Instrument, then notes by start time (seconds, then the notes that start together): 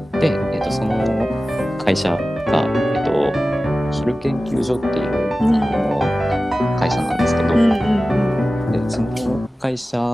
grand piano
0.13 G1 G2 G4 B4 D5
0.30 B4
0.42 D3 G3 B3 G4 B4 D5
0.61 C5 E5 G5
0.69 C2 C3
0.91 F#5
1.00 E3 G3 C4 G4 C5 E5
1.20 G4 C5 D#5
1.30 C2 C3
1.49 D5
1.58 D#3 G3 C4 D#4 G4 C5
1.87 G1 G2
2.06 D5
2.18 D#3 G3 C4 D#5
2.36 D5
2.46 A2 C#4 G4 A4 C#5
2.66 A4
2.75 B2 D4 G4 A4 C#5
2.96 F#5
3.04 D3 F#4 A4 C#5 E5
3.23 C#5
3.34 C#3 E4 D5
3.53 C#5
3.64 D2 D3 F#4 A4 D5
3.96 F#3 A3 D4
4.25 A1 A2
4.54 C2 C3
4.82 B1 B2 G4 B4 D5
5.01 B4
5.12 G3 B3 D4 G4 B4 D5
5.31 A5
5.39 D2 D3
5.48 F#5
5.62 G5
5.72 A3 C4 D4 C5 D5 F#5
5.91 A5
6.00 G1 G2 B4 D5 G5
6.20 E5
6.31 G3 B3 D4 F#5
6.52 D#5 F#5 B5
6.60 B1 B2
6.81 A5
6.90 A3 B3 D#4 G5
7.11 F#5
7.19 E1 E2 G4 B4 D5
7.39 B4
7.50 G3 B3 D4 G4 B4 D5
7.71 G5
7.79 D2 D3 G3 B3 D4 F#5
7.98 E5
8.09 C2 C3 F#3 A3 D4 F#4 A4 D5
8.37 B1 B2 D4 G4 B4
8.67 A1 A2
8.96 B1 B2
9.26 A1 A2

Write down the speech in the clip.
で、えー、とその会社が、えー、と春研究所っていう、うん。あの会社なんですけど、うんうんでその会社